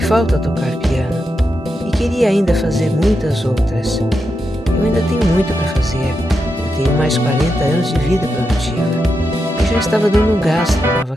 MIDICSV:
0, 0, Header, 1, 7, 480
1, 0, Start_track
1, 0, Key_signature, 1, "minor"
1, 0, Tempo, 547445
1, 255, Time_signature, 4, 2, 24, 8
1, 9668, End_track
2, 0, Start_track
2, 0, Title_t, "String section"
2, 0, Program_c, 0, 48
2, 4088, Note_on_c, 0, 62, 82
2, 4089, Note_on_c, 0, 74, 96
2, 5499, Note_off_c, 0, 62, 0
2, 5500, Note_off_c, 0, 74, 0
2, 5536, Note_on_c, 0, 64, 69
2, 5548, Note_on_c, 0, 76, 83
2, 6003, Note_off_c, 0, 64, 0
2, 6009, Note_off_c, 0, 76, 0
2, 6016, Note_on_c, 0, 66, 85
2, 6021, Note_on_c, 0, 78, 98
2, 6954, Note_off_c, 0, 66, 0
2, 6956, Note_off_c, 0, 78, 0
2, 6965, Note_on_c, 0, 66, 74
2, 6965, Note_on_c, 0, 78, 79
2, 7673, Note_off_c, 0, 66, 0
2, 7674, Note_off_c, 0, 78, 0
2, 7677, Note_on_c, 0, 64, 78
2, 7678, Note_on_c, 0, 76, 87
2, 9096, Note_off_c, 0, 64, 0
2, 9097, Note_off_c, 0, 76, 0
2, 9129, Note_on_c, 0, 62, 73
2, 9130, Note_on_c, 0, 74, 86
2, 9668, Note_off_c, 0, 62, 0
2, 9668, Note_off_c, 0, 74, 0
2, 9668, End_track
3, 0, Start_track
3, 0, Title_t, "Tine electric piano"
3, 0, Program_c, 1, 4
3, 0, Control_c, 1, 64, 127
3, 13, Note_on_c, 1, 52, 66
3, 19, Note_on_c, 1, 59, 57
3, 26, Control_c, 1, 64, 0
3, 30, Note_on_c, 1, 66, 61
3, 33, Note_on_c, 1, 67, 59
3, 39, Note_on_c, 1, 74, 73
3, 204, Control_c, 1, 64, 127
3, 1897, Note_off_c, 1, 52, 0
3, 1900, Note_off_c, 1, 59, 0
3, 1905, Note_off_c, 1, 66, 0
3, 1907, Note_off_c, 1, 67, 0
3, 1910, Note_off_c, 1, 74, 0
3, 2166, Note_on_c, 1, 57, 83
3, 2176, Note_on_c, 1, 64, 67
3, 2178, Note_on_c, 1, 67, 74
3, 2183, Control_c, 1, 64, 0
3, 2183, Note_on_c, 1, 71, 69
3, 2188, Note_on_c, 1, 72, 75
3, 2345, Control_c, 1, 64, 127
3, 3344, Note_off_c, 1, 57, 0
3, 3349, Note_off_c, 1, 64, 0
3, 3350, Note_off_c, 1, 67, 0
3, 3352, Note_off_c, 1, 71, 0
3, 3355, Note_off_c, 1, 72, 0
3, 3368, Note_on_c, 1, 64, 47
3, 3371, Note_on_c, 1, 57, 51
3, 3374, Note_on_c, 1, 67, 50
3, 3381, Note_on_c, 1, 71, 47
3, 3384, Note_on_c, 1, 72, 59
3, 4089, Note_off_c, 1, 64, 0
3, 4090, Note_on_c, 1, 52, 76
3, 4090, Note_on_c, 1, 59, 68
3, 4091, Note_off_c, 1, 57, 0
3, 4092, Note_off_c, 1, 67, 0
3, 4095, Note_off_c, 1, 71, 0
3, 4097, Note_off_c, 1, 72, 0
3, 4099, Note_on_c, 1, 66, 65
3, 4100, Control_c, 1, 64, 0
3, 4109, Note_on_c, 1, 67, 67
3, 4114, Note_on_c, 1, 74, 83
3, 4249, Control_c, 1, 64, 127
3, 5974, Note_off_c, 1, 52, 0
3, 5974, Note_off_c, 1, 59, 0
3, 5979, Note_off_c, 1, 66, 0
3, 5984, Note_off_c, 1, 67, 0
3, 5986, Note_off_c, 1, 74, 0
3, 6003, Note_on_c, 1, 47, 77
3, 6009, Note_on_c, 1, 59, 63
3, 6019, Control_c, 1, 64, 0
3, 6021, Note_on_c, 1, 66, 70
3, 6022, Note_on_c, 1, 69, 63
3, 6030, Note_on_c, 1, 74, 78
3, 6198, Control_c, 1, 64, 127
3, 7653, Note_off_c, 1, 47, 0
3, 7657, Note_off_c, 1, 59, 0
3, 7663, Note_off_c, 1, 66, 0
3, 7663, Note_off_c, 1, 69, 0
3, 7667, Note_off_c, 1, 74, 0
3, 7689, Note_on_c, 1, 52, 65
3, 7693, Note_on_c, 1, 59, 65
3, 7694, Note_on_c, 1, 66, 65
3, 7701, Control_c, 1, 64, 0
3, 7708, Note_on_c, 1, 67, 56
3, 7711, Note_on_c, 1, 74, 71
3, 7873, Control_c, 1, 64, 127
3, 9577, Note_off_c, 1, 52, 0
3, 9579, Note_off_c, 1, 59, 0
3, 9579, Note_off_c, 1, 66, 0
3, 9586, Note_off_c, 1, 67, 0
3, 9588, Note_off_c, 1, 74, 0
3, 9668, End_track
4, 0, Start_track
4, 0, Title_t, "Horn section"
4, 0, Program_c, 2, 61
4, 8539, Note_on_c, 2, 64, 76
4, 8540, Note_on_c, 2, 55, 79
4, 8540, Note_on_c, 2, 59, 85
4, 8540, Note_on_c, 2, 71, 93
4, 8608, Note_off_c, 2, 64, 0
4, 8609, Note_off_c, 2, 55, 0
4, 8609, Note_off_c, 2, 59, 0
4, 8609, Note_off_c, 2, 71, 0
4, 8891, Note_on_c, 2, 64, 84
4, 8892, Note_on_c, 2, 59, 78
4, 8892, Note_on_c, 2, 71, 85
4, 8895, Note_on_c, 2, 55, 72
4, 8977, Note_off_c, 2, 59, 0
4, 8977, Note_off_c, 2, 64, 0
4, 8977, Note_off_c, 2, 71, 0
4, 8980, Note_off_c, 2, 55, 0
4, 9264, Note_on_c, 2, 55, 80
4, 9264, Note_on_c, 2, 64, 76
4, 9269, Note_on_c, 2, 59, 79
4, 9269, Note_on_c, 2, 71, 86
4, 9332, Note_off_c, 2, 55, 0
4, 9333, Note_off_c, 2, 64, 0
4, 9335, Note_off_c, 2, 59, 0
4, 9335, Note_off_c, 2, 71, 0
4, 9503, Note_on_c, 2, 59, 102
4, 9503, Note_on_c, 2, 64, 86
4, 9503, Note_on_c, 2, 71, 110
4, 9505, Note_on_c, 2, 55, 98
4, 9668, Note_off_c, 2, 55, 0
4, 9668, Note_off_c, 2, 59, 0
4, 9668, Note_off_c, 2, 64, 0
4, 9668, Note_off_c, 2, 71, 0
4, 9668, End_track
5, 0, Start_track
5, 0, Title_t, "Tonewheel organ"
5, 0, Program_c, 3, 16
5, 0, Note_on_c, 3, 47, 54
5, 0, Note_on_c, 3, 50, 53
5, 14, Note_on_c, 3, 64, 75
5, 20, Note_on_c, 3, 55, 66
5, 22, Note_on_c, 3, 52, 60
5, 2134, Note_off_c, 3, 47, 0
5, 2141, Note_off_c, 3, 50, 0
5, 2151, Note_off_c, 3, 64, 0
5, 2155, Note_off_c, 3, 52, 0
5, 2170, Note_on_c, 3, 64, 61
5, 2173, Note_on_c, 3, 47, 49
5, 2175, Note_on_c, 3, 48, 54
5, 2175, Note_on_c, 3, 57, 49
5, 4058, Note_off_c, 3, 55, 0
5, 4070, Note_off_c, 3, 64, 0
5, 4071, Note_off_c, 3, 47, 0
5, 4072, Note_off_c, 3, 48, 0
5, 4072, Note_off_c, 3, 57, 0
5, 4092, Note_on_c, 3, 55, 51
5, 4094, Note_on_c, 3, 64, 64
5, 4096, Note_on_c, 3, 52, 52
5, 4097, Note_on_c, 3, 62, 49
5, 4101, Note_on_c, 3, 50, 51
5, 5991, Note_off_c, 3, 55, 0
5, 5992, Note_off_c, 3, 64, 0
5, 5993, Note_off_c, 3, 52, 0
5, 6005, Note_on_c, 3, 54, 54
5, 6008, Note_on_c, 3, 57, 53
5, 6015, Note_on_c, 3, 66, 64
5, 7671, Note_off_c, 3, 54, 0
5, 7673, Note_off_c, 3, 57, 0
5, 7676, Note_off_c, 3, 66, 0
5, 7681, Note_on_c, 3, 64, 80
5, 7685, Note_on_c, 3, 52, 69
5, 7685, Note_on_c, 3, 55, 56
5, 9668, Note_off_c, 3, 50, 0
5, 9668, Note_off_c, 3, 52, 0
5, 9668, Note_off_c, 3, 55, 0
5, 9668, Note_off_c, 3, 62, 0
5, 9668, Note_off_c, 3, 64, 0
5, 9668, End_track
6, 0, Start_track
6, 0, Title_t, "Fingered electric bass"
6, 0, Program_c, 4, 33
6, 18, Note_on_c, 4, 40, 92
6, 263, Note_off_c, 4, 40, 0
6, 391, Note_on_c, 4, 40, 91
6, 460, Note_off_c, 4, 40, 0
6, 493, Note_on_c, 4, 52, 100
6, 652, Note_off_c, 4, 52, 0
6, 738, Note_on_c, 4, 40, 97
6, 895, Note_off_c, 4, 40, 0
6, 968, Note_on_c, 4, 52, 107
6, 1059, Note_off_c, 4, 52, 0
6, 1107, Note_on_c, 4, 52, 83
6, 1177, Note_off_c, 4, 52, 0
6, 1216, Note_on_c, 4, 40, 108
6, 1374, Note_off_c, 4, 40, 0
6, 1453, Note_on_c, 4, 52, 102
6, 1541, Note_off_c, 4, 52, 0
6, 1586, Note_on_c, 4, 52, 77
6, 1656, Note_off_c, 4, 52, 0
6, 1691, Note_on_c, 4, 40, 84
6, 1850, Note_off_c, 4, 40, 0
6, 1934, Note_on_c, 4, 52, 81
6, 2092, Note_off_c, 4, 52, 0
6, 2174, Note_on_c, 4, 33, 92
6, 2262, Note_off_c, 4, 33, 0
6, 2313, Note_on_c, 4, 33, 92
6, 2381, Note_off_c, 4, 33, 0
6, 2409, Note_on_c, 4, 45, 86
6, 2568, Note_off_c, 4, 45, 0
6, 2655, Note_on_c, 4, 33, 96
6, 2812, Note_off_c, 4, 33, 0
6, 2888, Note_on_c, 4, 45, 90
6, 2978, Note_off_c, 4, 45, 0
6, 3021, Note_on_c, 4, 45, 88
6, 3092, Note_off_c, 4, 45, 0
6, 3138, Note_on_c, 4, 33, 108
6, 3224, Note_off_c, 4, 33, 0
6, 3259, Note_on_c, 4, 45, 83
6, 3331, Note_off_c, 4, 45, 0
6, 3372, Note_on_c, 4, 33, 96
6, 3460, Note_off_c, 4, 33, 0
6, 3506, Note_on_c, 4, 45, 92
6, 3575, Note_off_c, 4, 45, 0
6, 3614, Note_on_c, 4, 35, 74
6, 3771, Note_off_c, 4, 35, 0
6, 3855, Note_on_c, 4, 30, 77
6, 4012, Note_off_c, 4, 30, 0
6, 4093, Note_on_c, 4, 28, 98
6, 4180, Note_off_c, 4, 28, 0
6, 4232, Note_on_c, 4, 28, 74
6, 4299, Note_off_c, 4, 28, 0
6, 4335, Note_on_c, 4, 40, 102
6, 4491, Note_off_c, 4, 40, 0
6, 4578, Note_on_c, 4, 28, 89
6, 4733, Note_off_c, 4, 28, 0
6, 4817, Note_on_c, 4, 40, 102
6, 4973, Note_off_c, 4, 40, 0
6, 5056, Note_on_c, 4, 28, 94
6, 5212, Note_off_c, 4, 28, 0
6, 5291, Note_on_c, 4, 40, 91
6, 5379, Note_off_c, 4, 40, 0
6, 5428, Note_on_c, 4, 40, 85
6, 5497, Note_off_c, 4, 40, 0
6, 5529, Note_on_c, 4, 28, 89
6, 5687, Note_off_c, 4, 28, 0
6, 5773, Note_on_c, 4, 40, 87
6, 5930, Note_off_c, 4, 40, 0
6, 6010, Note_on_c, 4, 35, 99
6, 6098, Note_off_c, 4, 35, 0
6, 6145, Note_on_c, 4, 35, 83
6, 6214, Note_off_c, 4, 35, 0
6, 6254, Note_on_c, 4, 47, 88
6, 6411, Note_off_c, 4, 47, 0
6, 6492, Note_on_c, 4, 35, 97
6, 6649, Note_off_c, 4, 35, 0
6, 6726, Note_on_c, 4, 47, 89
6, 6886, Note_off_c, 4, 47, 0
6, 6974, Note_on_c, 4, 35, 100
6, 7131, Note_off_c, 4, 35, 0
6, 7211, Note_on_c, 4, 47, 95
6, 7299, Note_off_c, 4, 47, 0
6, 7345, Note_on_c, 4, 47, 85
6, 7414, Note_off_c, 4, 47, 0
6, 7457, Note_on_c, 4, 35, 95
6, 7613, Note_off_c, 4, 35, 0
6, 7686, Note_on_c, 4, 52, 79
6, 7934, Note_off_c, 4, 52, 0
6, 8061, Note_on_c, 4, 40, 87
6, 8132, Note_off_c, 4, 40, 0
6, 8174, Note_on_c, 4, 52, 96
6, 8332, Note_off_c, 4, 52, 0
6, 8414, Note_on_c, 4, 40, 96
6, 8572, Note_off_c, 4, 40, 0
6, 8644, Note_on_c, 4, 52, 108
6, 8805, Note_off_c, 4, 52, 0
6, 8892, Note_on_c, 4, 40, 94
6, 9050, Note_off_c, 4, 40, 0
6, 9124, Note_on_c, 4, 52, 105
6, 9216, Note_off_c, 4, 52, 0
6, 9261, Note_on_c, 4, 52, 93
6, 9332, Note_off_c, 4, 52, 0
6, 9373, Note_on_c, 4, 40, 84
6, 9531, Note_off_c, 4, 40, 0
6, 9600, Note_on_c, 4, 52, 92
6, 9668, Note_off_c, 4, 52, 0
6, 9668, End_track
7, 0, Start_track
7, 0, Title_t, "Drums"
7, 9, Note_on_c, 9, 64, 76
7, 13, Note_on_c, 9, 46, 58
7, 97, Note_off_c, 9, 64, 0
7, 100, Note_off_c, 9, 46, 0
7, 151, Note_on_c, 9, 42, 50
7, 238, Note_off_c, 9, 42, 0
7, 255, Note_on_c, 9, 36, 105
7, 255, Note_on_c, 9, 42, 56
7, 342, Note_off_c, 9, 36, 0
7, 342, Note_off_c, 9, 42, 0
7, 487, Note_on_c, 9, 63, 78
7, 497, Note_on_c, 9, 46, 86
7, 575, Note_off_c, 9, 63, 0
7, 584, Note_off_c, 9, 46, 0
7, 634, Note_on_c, 9, 42, 40
7, 721, Note_off_c, 9, 42, 0
7, 730, Note_on_c, 9, 42, 51
7, 735, Note_on_c, 9, 38, 100
7, 738, Note_on_c, 9, 36, 106
7, 817, Note_off_c, 9, 42, 0
7, 823, Note_off_c, 9, 38, 0
7, 825, Note_off_c, 9, 36, 0
7, 959, Note_on_c, 9, 64, 81
7, 980, Note_on_c, 9, 46, 56
7, 1047, Note_off_c, 9, 64, 0
7, 1068, Note_off_c, 9, 46, 0
7, 1108, Note_on_c, 9, 42, 41
7, 1195, Note_off_c, 9, 42, 0
7, 1208, Note_on_c, 9, 62, 36
7, 1211, Note_on_c, 9, 42, 54
7, 1217, Note_on_c, 9, 36, 108
7, 1295, Note_off_c, 9, 62, 0
7, 1298, Note_off_c, 9, 42, 0
7, 1305, Note_off_c, 9, 36, 0
7, 1341, Note_on_c, 9, 62, 35
7, 1429, Note_off_c, 9, 62, 0
7, 1450, Note_on_c, 9, 63, 61
7, 1451, Note_on_c, 9, 46, 66
7, 1538, Note_off_c, 9, 63, 0
7, 1539, Note_off_c, 9, 46, 0
7, 1579, Note_on_c, 9, 63, 75
7, 1584, Note_on_c, 9, 42, 42
7, 1667, Note_off_c, 9, 63, 0
7, 1672, Note_off_c, 9, 42, 0
7, 1691, Note_on_c, 9, 42, 56
7, 1694, Note_on_c, 9, 36, 108
7, 1700, Note_on_c, 9, 38, 119
7, 1779, Note_off_c, 9, 42, 0
7, 1782, Note_off_c, 9, 36, 0
7, 1787, Note_off_c, 9, 38, 0
7, 1824, Note_on_c, 9, 63, 68
7, 1912, Note_off_c, 9, 63, 0
7, 1933, Note_on_c, 9, 46, 63
7, 1933, Note_on_c, 9, 64, 77
7, 2020, Note_off_c, 9, 46, 0
7, 2021, Note_off_c, 9, 64, 0
7, 2067, Note_on_c, 9, 42, 50
7, 2155, Note_off_c, 9, 42, 0
7, 2173, Note_on_c, 9, 36, 97
7, 2174, Note_on_c, 9, 42, 54
7, 2261, Note_off_c, 9, 36, 0
7, 2262, Note_off_c, 9, 42, 0
7, 2311, Note_on_c, 9, 62, 34
7, 2398, Note_off_c, 9, 62, 0
7, 2409, Note_on_c, 9, 63, 79
7, 2411, Note_on_c, 9, 46, 86
7, 2497, Note_off_c, 9, 63, 0
7, 2498, Note_off_c, 9, 46, 0
7, 2545, Note_on_c, 9, 42, 35
7, 2633, Note_off_c, 9, 42, 0
7, 2647, Note_on_c, 9, 42, 52
7, 2652, Note_on_c, 9, 38, 93
7, 2654, Note_on_c, 9, 36, 106
7, 2660, Note_on_c, 9, 62, 35
7, 2735, Note_off_c, 9, 42, 0
7, 2740, Note_off_c, 9, 38, 0
7, 2742, Note_off_c, 9, 36, 0
7, 2747, Note_off_c, 9, 62, 0
7, 2788, Note_on_c, 9, 62, 31
7, 2876, Note_off_c, 9, 62, 0
7, 2888, Note_on_c, 9, 64, 66
7, 2897, Note_on_c, 9, 46, 59
7, 2975, Note_off_c, 9, 64, 0
7, 2985, Note_off_c, 9, 46, 0
7, 3026, Note_on_c, 9, 42, 41
7, 3114, Note_off_c, 9, 42, 0
7, 3128, Note_on_c, 9, 42, 56
7, 3136, Note_on_c, 9, 36, 107
7, 3143, Note_on_c, 9, 62, 35
7, 3216, Note_off_c, 9, 42, 0
7, 3224, Note_off_c, 9, 36, 0
7, 3230, Note_off_c, 9, 62, 0
7, 3377, Note_on_c, 9, 46, 61
7, 3382, Note_on_c, 9, 63, 59
7, 3465, Note_off_c, 9, 46, 0
7, 3470, Note_off_c, 9, 63, 0
7, 3510, Note_on_c, 9, 42, 40
7, 3511, Note_on_c, 9, 63, 72
7, 3598, Note_off_c, 9, 42, 0
7, 3598, Note_off_c, 9, 63, 0
7, 3609, Note_on_c, 9, 42, 60
7, 3612, Note_on_c, 9, 36, 122
7, 3617, Note_on_c, 9, 38, 125
7, 3696, Note_off_c, 9, 42, 0
7, 3700, Note_off_c, 9, 36, 0
7, 3705, Note_off_c, 9, 38, 0
7, 3749, Note_on_c, 9, 63, 70
7, 3837, Note_off_c, 9, 63, 0
7, 3846, Note_on_c, 9, 46, 60
7, 3852, Note_on_c, 9, 64, 73
7, 3934, Note_off_c, 9, 46, 0
7, 3940, Note_off_c, 9, 64, 0
7, 3983, Note_on_c, 9, 42, 52
7, 4071, Note_off_c, 9, 42, 0
7, 4089, Note_on_c, 9, 42, 58
7, 4090, Note_on_c, 9, 36, 106
7, 4094, Note_on_c, 9, 62, 39
7, 4094, Note_on_c, 9, 64, 85
7, 4177, Note_off_c, 9, 42, 0
7, 4178, Note_off_c, 9, 36, 0
7, 4181, Note_off_c, 9, 62, 0
7, 4181, Note_off_c, 9, 64, 0
7, 4223, Note_on_c, 9, 62, 31
7, 4311, Note_off_c, 9, 62, 0
7, 4321, Note_on_c, 9, 63, 78
7, 4334, Note_on_c, 9, 46, 80
7, 4409, Note_off_c, 9, 63, 0
7, 4422, Note_off_c, 9, 46, 0
7, 4468, Note_on_c, 9, 42, 38
7, 4556, Note_off_c, 9, 42, 0
7, 4567, Note_on_c, 9, 42, 52
7, 4573, Note_on_c, 9, 38, 98
7, 4575, Note_on_c, 9, 36, 101
7, 4579, Note_on_c, 9, 39, 100
7, 4655, Note_off_c, 9, 42, 0
7, 4660, Note_off_c, 9, 38, 0
7, 4662, Note_off_c, 9, 36, 0
7, 4666, Note_off_c, 9, 39, 0
7, 4707, Note_on_c, 9, 62, 36
7, 4707, Note_on_c, 9, 63, 48
7, 4795, Note_off_c, 9, 62, 0
7, 4795, Note_off_c, 9, 63, 0
7, 4805, Note_on_c, 9, 64, 72
7, 4820, Note_on_c, 9, 46, 63
7, 4893, Note_off_c, 9, 64, 0
7, 4908, Note_off_c, 9, 46, 0
7, 4944, Note_on_c, 9, 42, 45
7, 5032, Note_off_c, 9, 42, 0
7, 5043, Note_on_c, 9, 42, 57
7, 5053, Note_on_c, 9, 36, 104
7, 5130, Note_off_c, 9, 42, 0
7, 5141, Note_off_c, 9, 36, 0
7, 5188, Note_on_c, 9, 62, 37
7, 5275, Note_off_c, 9, 62, 0
7, 5286, Note_on_c, 9, 46, 65
7, 5287, Note_on_c, 9, 63, 55
7, 5374, Note_off_c, 9, 46, 0
7, 5374, Note_off_c, 9, 63, 0
7, 5418, Note_on_c, 9, 63, 72
7, 5425, Note_on_c, 9, 42, 40
7, 5506, Note_off_c, 9, 63, 0
7, 5513, Note_off_c, 9, 42, 0
7, 5523, Note_on_c, 9, 42, 64
7, 5530, Note_on_c, 9, 36, 122
7, 5531, Note_on_c, 9, 39, 101
7, 5532, Note_on_c, 9, 38, 106
7, 5611, Note_off_c, 9, 42, 0
7, 5618, Note_off_c, 9, 36, 0
7, 5619, Note_off_c, 9, 39, 0
7, 5620, Note_off_c, 9, 38, 0
7, 5665, Note_on_c, 9, 62, 32
7, 5665, Note_on_c, 9, 63, 71
7, 5752, Note_off_c, 9, 62, 0
7, 5752, Note_off_c, 9, 63, 0
7, 5762, Note_on_c, 9, 46, 54
7, 5771, Note_on_c, 9, 64, 73
7, 5849, Note_off_c, 9, 46, 0
7, 5859, Note_off_c, 9, 64, 0
7, 5901, Note_on_c, 9, 42, 52
7, 5989, Note_off_c, 9, 42, 0
7, 6008, Note_on_c, 9, 42, 58
7, 6010, Note_on_c, 9, 36, 106
7, 6012, Note_on_c, 9, 62, 37
7, 6012, Note_on_c, 9, 64, 88
7, 6096, Note_off_c, 9, 42, 0
7, 6098, Note_off_c, 9, 36, 0
7, 6100, Note_off_c, 9, 62, 0
7, 6100, Note_off_c, 9, 64, 0
7, 6247, Note_on_c, 9, 46, 87
7, 6249, Note_on_c, 9, 63, 80
7, 6334, Note_off_c, 9, 46, 0
7, 6336, Note_off_c, 9, 63, 0
7, 6382, Note_on_c, 9, 42, 40
7, 6469, Note_off_c, 9, 42, 0
7, 6486, Note_on_c, 9, 42, 52
7, 6491, Note_on_c, 9, 38, 109
7, 6493, Note_on_c, 9, 36, 109
7, 6494, Note_on_c, 9, 39, 105
7, 6574, Note_off_c, 9, 42, 0
7, 6579, Note_off_c, 9, 38, 0
7, 6581, Note_off_c, 9, 36, 0
7, 6582, Note_off_c, 9, 39, 0
7, 6626, Note_on_c, 9, 63, 59
7, 6713, Note_off_c, 9, 63, 0
7, 6726, Note_on_c, 9, 64, 70
7, 6736, Note_on_c, 9, 46, 61
7, 6813, Note_off_c, 9, 64, 0
7, 6823, Note_off_c, 9, 46, 0
7, 6865, Note_on_c, 9, 42, 50
7, 6953, Note_off_c, 9, 42, 0
7, 6966, Note_on_c, 9, 42, 54
7, 6975, Note_on_c, 9, 36, 101
7, 6978, Note_on_c, 9, 62, 39
7, 7054, Note_off_c, 9, 42, 0
7, 7063, Note_off_c, 9, 36, 0
7, 7065, Note_off_c, 9, 62, 0
7, 7110, Note_on_c, 9, 62, 37
7, 7198, Note_off_c, 9, 62, 0
7, 7216, Note_on_c, 9, 46, 65
7, 7223, Note_on_c, 9, 63, 59
7, 7304, Note_off_c, 9, 46, 0
7, 7311, Note_off_c, 9, 63, 0
7, 7354, Note_on_c, 9, 42, 35
7, 7359, Note_on_c, 9, 63, 72
7, 7442, Note_off_c, 9, 42, 0
7, 7446, Note_off_c, 9, 63, 0
7, 7452, Note_on_c, 9, 39, 91
7, 7452, Note_on_c, 9, 42, 56
7, 7453, Note_on_c, 9, 36, 109
7, 7461, Note_on_c, 9, 38, 126
7, 7468, Note_on_c, 9, 62, 34
7, 7540, Note_off_c, 9, 36, 0
7, 7540, Note_off_c, 9, 39, 0
7, 7540, Note_off_c, 9, 42, 0
7, 7548, Note_off_c, 9, 38, 0
7, 7556, Note_off_c, 9, 62, 0
7, 7604, Note_on_c, 9, 62, 31
7, 7604, Note_on_c, 9, 63, 72
7, 7689, Note_on_c, 9, 46, 61
7, 7691, Note_off_c, 9, 62, 0
7, 7691, Note_off_c, 9, 63, 0
7, 7710, Note_on_c, 9, 64, 70
7, 7777, Note_off_c, 9, 46, 0
7, 7798, Note_off_c, 9, 64, 0
7, 7826, Note_on_c, 9, 42, 57
7, 7914, Note_off_c, 9, 42, 0
7, 7933, Note_on_c, 9, 36, 104
7, 7933, Note_on_c, 9, 42, 59
7, 7951, Note_on_c, 9, 64, 88
7, 8020, Note_off_c, 9, 36, 0
7, 8020, Note_off_c, 9, 42, 0
7, 8039, Note_off_c, 9, 64, 0
7, 8178, Note_on_c, 9, 46, 84
7, 8180, Note_on_c, 9, 63, 73
7, 8266, Note_off_c, 9, 46, 0
7, 8267, Note_off_c, 9, 63, 0
7, 8309, Note_on_c, 9, 42, 37
7, 8396, Note_off_c, 9, 42, 0
7, 8403, Note_on_c, 9, 39, 110
7, 8412, Note_on_c, 9, 42, 49
7, 8416, Note_on_c, 9, 36, 107
7, 8417, Note_on_c, 9, 38, 96
7, 8425, Note_on_c, 9, 62, 33
7, 8491, Note_off_c, 9, 39, 0
7, 8499, Note_off_c, 9, 42, 0
7, 8503, Note_off_c, 9, 36, 0
7, 8505, Note_off_c, 9, 38, 0
7, 8513, Note_off_c, 9, 62, 0
7, 8557, Note_on_c, 9, 62, 38
7, 8557, Note_on_c, 9, 63, 58
7, 8644, Note_off_c, 9, 62, 0
7, 8644, Note_off_c, 9, 63, 0
7, 8649, Note_on_c, 9, 64, 74
7, 8659, Note_on_c, 9, 46, 64
7, 8737, Note_off_c, 9, 64, 0
7, 8747, Note_off_c, 9, 46, 0
7, 8786, Note_on_c, 9, 42, 45
7, 8874, Note_off_c, 9, 42, 0
7, 8887, Note_on_c, 9, 42, 55
7, 8894, Note_on_c, 9, 36, 99
7, 8902, Note_on_c, 9, 62, 38
7, 8975, Note_off_c, 9, 42, 0
7, 8982, Note_off_c, 9, 36, 0
7, 8990, Note_off_c, 9, 62, 0
7, 9133, Note_on_c, 9, 46, 64
7, 9140, Note_on_c, 9, 63, 59
7, 9221, Note_off_c, 9, 46, 0
7, 9228, Note_off_c, 9, 63, 0
7, 9268, Note_on_c, 9, 42, 40
7, 9271, Note_on_c, 9, 63, 81
7, 9356, Note_off_c, 9, 42, 0
7, 9359, Note_off_c, 9, 63, 0
7, 9366, Note_on_c, 9, 42, 62
7, 9368, Note_on_c, 9, 39, 104
7, 9372, Note_on_c, 9, 36, 116
7, 9374, Note_on_c, 9, 38, 112
7, 9453, Note_off_c, 9, 42, 0
7, 9455, Note_off_c, 9, 39, 0
7, 9459, Note_off_c, 9, 36, 0
7, 9462, Note_off_c, 9, 38, 0
7, 9507, Note_on_c, 9, 62, 37
7, 9507, Note_on_c, 9, 63, 76
7, 9595, Note_off_c, 9, 62, 0
7, 9595, Note_off_c, 9, 63, 0
7, 9608, Note_on_c, 9, 46, 56
7, 9622, Note_on_c, 9, 64, 66
7, 9668, Note_off_c, 9, 46, 0
7, 9668, Note_off_c, 9, 64, 0
7, 9668, End_track
0, 0, End_of_file